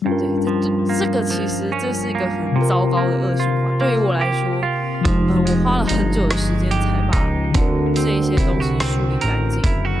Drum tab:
HH |------|------|xxxxxx|xxxxxx|
SD |------|------|---r--|---r--|
BD |------|------|o----o|o-o--o|